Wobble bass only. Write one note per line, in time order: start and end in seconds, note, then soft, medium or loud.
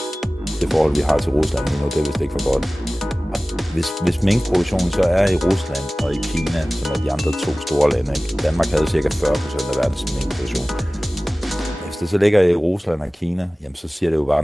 0.23 0.69 G#1 medium
0.71 1.07 A#1 medium
1.09 1.17 G#1 loud
1.19 1.65 G#1 loud
2.15 2.61 G#1 medium
2.63 2.99 A#1 medium
3.01 3.33 G#1 loud
3.35 3.57 G#1 medium
3.59 3.71 G#1 loud
4.07 4.53 G#1 loud
4.55 4.91 A#1 medium
4.93 5.01 G#1 medium
5.03 5.49 G#1 loud
5.99 6.45 G#1 medium
6.47 6.83 A#1 medium
7.91 8.37 G#1 loud
8.39 8.75 A#1 medium
8.77 8.85 G#1 medium
8.87 9.33 G#1 loud
9.83 10.29 G#1 medium
10.31 10.67 A#1 medium
10.69 10.91 G#1 loud
10.93 11.25 G#1 loud
11.27 11.49 G#1 loud
11.51 11.73 G#1 loud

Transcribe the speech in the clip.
det forhold, vi har til Rusland lige nu, det er vist ikke for godt. Hvis, hvis minkproduktionen så er i Rusland og i Kina, som er de andre to store lande, ikke? Danmark havde cirka 40 procent af verdens minkproduktion. Men hvis det så ligger i Rusland og Kina, jamen så siger det jo bare